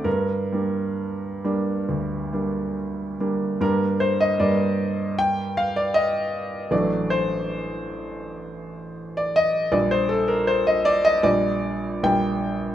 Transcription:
<<
  \new Staff \with { instrumentName = "Grand piano" } { \time 4/4 \key g \minor \tempo 4 = 77 bes'2. r4 | bes'8 c''16 ees''16 d''4 g''8 f''16 d''16 ees''4 | d''8 c''2~ c''8. d''16 ees''8 | d''16 c''16 a'16 bes'16 c''16 ees''16 d''16 ees''16 d''4 g''4 | }
  \new Staff \with { instrumentName = "Grand piano" } { \clef bass \time 4/4 \key g \minor g,8 <g bes d'>4 <g bes d'>8 d,8 <g bes d'>4 <g bes d'>8 | <g, g bes d'>4 <g, g bes d'>2. | <a,, fis a d'>1 | <bes,, g d'>2 <bes,, g d'>4 <bes,, g d'>4 | }
>>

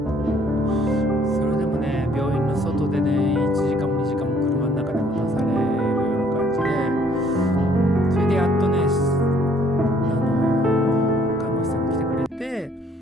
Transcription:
\new Staff \with { instrumentName = "Grand piano" } { \time 3/4 \key a \dorian \tempo 4 = 73 << { r4 c''8 r4 r16 g'16 | r4 b'8 r4. | r4 b'8 r8 <c''' g''' b'''>4 | r4 gis'8 r4. |
r4 a'8 r4. | } \\ { d,16 a,16 d'16 g'8 g'16 c''16 g'16 ees,16 bes,16 des'8 | g,16 d16 d'16 g'8 g'16 b'16 g'16 d16 d'16 d16 d'16 | a,16 e16 c'16 g'8 g'16 b'16 g'16 e16 c'16 e16 c'16 | fis,16 cis16 ais16 fis'8 fis'16 gis'16 fis'16 cis16 ais16 cis16 ais16 |
a,16 e16 c'16 e'8 e'16 a'16 e'16 e16 c'16 e16 c'16 | } >> }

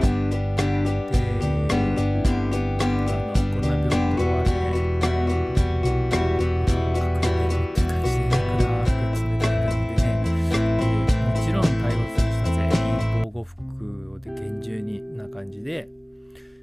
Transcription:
<<
  \new Staff \with { instrumentName = "Steel-string acoustic guitar" } { \time 4/4 \key g \major \tempo 4 = 109 <g, d g b d' g'>8 <g b d' g'>8 <g, d g b d' g'>8 <g b d' g'>8 <g b d' g'>8 <g b d' g'>8 <g, d g b d' g'>8 <g b d' g'>8 | <g, d g b d' g'>8 <g b d' g'>8 <g, d g b d' g'>8 <g b d' g'>8 <g b d' g'>8 <g b d' g'>8 <g, d g b d' g'>8 <e g b fis'>8 | <e, b, e g b fis'>8 <e g b fis'>8 <e, b, e g b fis'>8 <e g b fis'>8 <e g b fis'>8 <e g b fis'>8 <e, b, e g b fis'>8 <e g b fis'>8 | <e, b, e g b fis'>8 <e g b fis'>8 <e, b, e g b fis'>8 <e g b fis'>8 <e g b fis'>8 <e g b fis'>8 <e, b, e g b fis'>8 <e g b fis'>8 |
<a, e a c' e'>8 <a c' e'>8 <a, e a c' e'>8 <a c' e'>8 <e a c' e'>8 <a c' e'>8 <a, e a c' e'>8 <a c' e'>8 | <a, e a c' e'>8 <a c' e'>8 <a, e a c' e'>8 <a c' e'>8 <e a c' e'>8 <a c' e'>8 <a, e a c' e'>8 <a c' e'>8 | }
  \new Staff \with { instrumentName = "Fingered electric bass" } { \clef bass \time 4/4 \key g \major g,,2 g,,8 d,8 g,,8 g,,8 | g,,2 g,,8 d,8 f,,8 e,,8 | e,,2 e,,8 b,,8 e,,8 e,,8 | e,,2 e,,8 b,,8 g,,8 a,,8 |
a,,2 a,,8 e,8 a,,8 a,,8 | a,,2 a,,8 e,8 a,,8 a,,8 | }
  \new DrumStaff \with { instrumentName = "Drums" } \drummode { \time 4/4 <hh bd>8 hh8 <hh ss>8 hh8 <hh bd>8 hh8 <hh ss>8 hh8 | <hh bd>8 hh8 <hh ss>8 hh8 <hh bd>8 hh8 <hh ss>8 hh8 | <hh bd>8 hh8 <hh ss>8 hh8 <hh bd>8 hh8 <hh ss>8 hh8 | <hh bd>8 hh8 <hh ss>8 hh8 <hh bd>8 hh8 <hh ss>8 <hh bd>8 |
<hh bd>8 hh8 <hh ss>8 hh8 <hh bd>8 hh8 <hh ss>8 hh8 | <hh bd>8 hh8 <hh sn>8 hh8 <hh bd>8 hh8 <hh sn>8 hh8 | }
>>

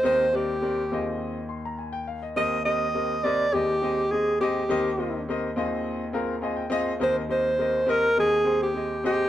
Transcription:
<<
  \new Staff \with { instrumentName = "Alto saxophone" } { \time 4/4 \key ees \major \tempo 4 = 103 c''8 g'4. r2 | ees''8 ees''4 d''8 g'4 aes'8 g'8~ | g'4 r2. | c''8 c''4 bes'8 aes'8. g'8. g'8 | }
  \new Staff \with { instrumentName = "Grand piano" } { \time 4/4 \key ees \major << { r2 r8 c'''16 bes''16 aes''16 g''16 f''16 ees''16~ | ees''16 r2. r8. | r2 r8 bes''8 aes''16 g''16 f''8 | r1 | } \\ { <c' g' bes' ees''>8 <c' g' bes' d''>8 <c' g' bes' d''>8 <c' f' aes' ees''>4 r4. | <c' g' bes' ees''>8 <c' g' bes' ees''>8 <c' g' bes' ees''>8 <c' g' bes' ees''>8 <c' g' aes' ees''>8 <c' g' aes' ees''>8 <c' g' aes' ees''>8 <c' g' aes' ees''>8 | <c' g' bes' ees''>8 <c' g' bes' ees''>8 <c' g' bes' ees''>8 <c' f' aes' ees''>4 <c' f' aes' bes'>8 <c' f' aes' ees''>8 <c' f' aes' ees''>8 | <c' g' bes' ees''>8 <c' g' bes' ees''>8 <c' g' bes' ees''>8 <c' g' bes' ees''>8 <c' g' aes' ees''>8 <c' g' aes' c''>8 <c' g' aes' ees''>8 <c' g' aes' ees''>8 | } >> }
  \new Staff \with { instrumentName = "Grand piano" } { \clef bass \time 4/4 \key ees \major <ees, ees>4. <ees, ees>2~ <ees, ees>8 | <ees, ees>2 <ees, ees>2 | <ees, ees>4. <ees, ees>2~ <ees, ees>8 | <ees, ees>2 <ees, ees>2 | }
>>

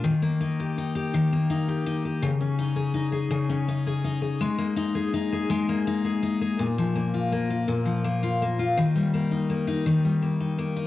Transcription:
\new Staff \with { instrumentName = "Steel-string acoustic guitar" } { \time 6/8 \key ees \major \tempo 4. = 55 ees16 bes16 ees'16 g'16 ees'16 g'16 ees16 bes16 ees'16 g'16 ees'16 g'16 | des16 des'16 ees'16 aes'16 ees'16 aes'16 des16 des'16 ees'16 aes'16 ees'16 aes'16 | aes16 bes16 ees'16 aes'16 ees'16 aes'16 aes16 bes16 ees'16 aes'16 ees'16 aes'16 | bes,16 f16 bes16 f'16 bes16 f'16 bes,16 f16 bes16 f'16 bes16 f'16 |
ees16 g16 bes16 ees'16 bes16 ees'16 ees16 g16 bes16 ees'16 bes16 ees'16 | }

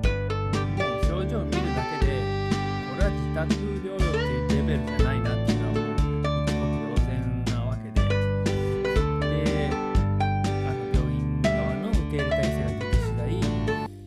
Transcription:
<<
  \new Staff \with { instrumentName = "Resonator guitar played with a steel bar" } { \time 4/4 \key d \major \tempo 4 = 121 b'8 a'8 g'8 d''2~ d''8~ | d''2. r4 | d''16 b'4. b'16 a'8 d''4 a'8~ | a'8 d''2 r4. |
d''16 b'4. b'16 a'8 d''4 a'8~ | a'8 g''2 r8 e''4~ | e''8 d''16 e''4 b'8 a'4~ a'16 a'8 | }
  \new Staff \with { instrumentName = "Fiddle" } { \time 4/4 \key d \major r2. fis'16 g'16 a'8 | g'2. r4 | r1 | r1 |
r1 | r1 | r1 | }
  \new Staff \with { instrumentName = "Steel-string acoustic guitar" } { \time 4/4 \key d \major << { r4 <d g b g'>8 <b g'>8 r4 <d g b g'>8 <b g'>8 | r4 <d g b g'>4 r4 <d g b g'>4 | r4 <d a d' fis'>4 r4 <d a d' fis'>4 | r4 <d a d' fis'>4 r2 |
r4 <d g b g'>4 r4 <d g b g'>4 | r4 <d g b g'>4 r4 <d g b g'>4 | r4 <d a d' fis'>8 <d' fis'>8 r4 <d a d' fis'>4 | } \\ { g,2 d2 | g,2 d2 | d2 a,2 | d2 b,4 a,4 |
g,2 d2 | g,2 d2 | d2 a,2 | } >> }
  \new Staff \with { instrumentName = "Fingered electric bass" } { \clef bass \time 4/4 \key d \major g,,2 d,2 | g,,2 d,2 | d,2 a,,2 | d,2 a,,2 |
g,,2 d,2 | g,,2 d,2 | d,2 a,,2 | }
  \new DrumStaff \with { instrumentName = "Drums" } \drummode { \time 4/4 <hh bd>4 <hh sn>4 <hh bd>4 <hh sn>8 hh8 | <hh bd>4 <hh sn>4 <hh bd>4 <hh sn>8 hh8 | <cymc bd>8 hh8 <hh sn>8 hh8 <hh bd>8 hh8 <hh sn>8 hh8 | <hh bd>8 hh8 <hh sn>8 hh8 <hh bd>8 hh8 <hh sn>8 hh8 |
<hh bd>8 hh8 <hh sn>8 hh8 <hh bd>8 hh8 <hh sn>8 hh8 | <hh bd>8 hh8 <hh sn>8 hh8 <hh bd>8 hh8 <hh sn>8 hh8 | <hh bd>8 hh8 <hh sn>8 hh8 <hh bd>8 hh8 <hh sn>8 hh8 | }
>>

